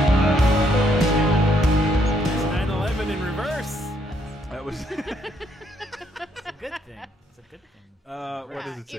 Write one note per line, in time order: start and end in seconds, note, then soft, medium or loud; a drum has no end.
0.00 0.35 C#3 medium
0.00 0.36 C#3 medium
0.00 0.38 G#3 medium
0.00 0.42 G#3 medium
0.00 0.36 C#4 medium
0.00 0.38 C#4 medium
0.00 0.39 D#4 medium
0.00 5.32 D#4 medium
0.00 0.39 G#4 medium
0.00 5.33 G#4 medium
0.00 0.34 C#5 medium
0.00 0.42 D#5 medium
0.00 2.84 G#5 medium
0.08 0.32 F#2 medium
0.08 kick medium
0.37 0.63 G#1 medium
0.37 1.60 G#2 medium
0.37 1.60 D#3 medium
0.37 1.64 G#3 medium
0.37 1.61 B3 medium
0.37 1.65 D#4 loud
0.37 1.66 G#4 medium
0.37 2.85 B4 medium
0.37 kick loud
0.37 open hi-hat soft
0.41 2.87 G#3 medium
0.41 0.75 C#5 loud
0.69 0.94 G#1 medium
0.73 1.33 B4 medium
1.00 1.25 G#1 medium
1.00 snare loud
1.00 open hi-hat soft
1.31 1.56 G#1 medium
1.63 1.87 G#1 medium
1.63 2.85 G#2 medium
1.63 2.85 D#3 medium
1.63 2.86 G#3 medium
1.63 2.86 B3 medium
1.63 2.86 D#4 medium
1.63 2.87 G#4 medium
1.63 kick loud
1.63 open hi-hat medium
1.95 2.19 G#1 medium
1.95 kick medium
2.24 2.49 G#1 medium
2.24 snare loud
2.24 open hi-hat medium
2.57 2.81 C#2 medium
2.57 kick medium
2.87 3.12 C#2 medium
2.87 4.09 C#3 medium
2.87 4.09 G#3 medium
2.87 4.12 C#4 medium
2.87 4.10 D#4 loud
2.87 4.10 G#4 medium
2.87 5.33 C#5 medium
2.87 5.33 G#5 medium
2.87 kick loud
2.87 open hi-hat medium
3.18 3.42 C#2 medium
3.49 3.73 C#2 medium
3.49 4.11 G#5 loud
3.49 open hi-hat soft
3.79 4.04 C#2 medium
4.10 4.36 C#2 medium
4.10 5.34 C#3 medium
4.10 5.34 G#3 medium
4.10 5.38 C#4 medium
4.10 5.34 D#4 medium
4.10 4.74 F5 loud
4.10 kick loud
4.10 open hi-hat medium
4.14 5.35 G#4 medium
4.43 4.67 C#2 medium
4.43 kick medium
4.72 4.97 C#2 medium
4.72 5.34 D#5 medium
4.72 open hi-hat medium
5.05 5.29 G#2 medium
5.05 kick medium
5.35 5.60 F#1 loud
5.35 6.58 F#2 medium
5.35 6.58 C#3 medium
5.35 6.58 F#3 medium
5.35 6.59 A#3 medium
5.35 6.59 C#4 medium
5.35 7.82 F#4 medium
5.35 6.59 F#4 medium
5.35 7.81 A#4 medium
5.35 7.17 C#5 medium
5.35 7.82 C#5 medium
5.35 7.81 A#5 medium
5.35 kick medium
5.35 open hi-hat soft
5.66 5.91 F#1 medium
5.98 6.22 F#1 medium
5.98 open hi-hat soft
6.28 6.52 F#1 medium
6.59 6.84 F#1 medium
6.59 7.81 F#2 medium
6.59 7.82 C#3 medium
6.59 7.82 F#3 medium
6.59 7.82 A#3 medium
6.59 7.82 C#4 medium
6.59 7.83 F#4 medium
6.59 kick loud
6.59 open hi-hat soft
6.91 7.15 F#1 medium
6.91 kick medium
7.21 7.45 F#1 medium
7.21 open hi-hat soft
7.53 7.77 B1 medium
7.53 kick medium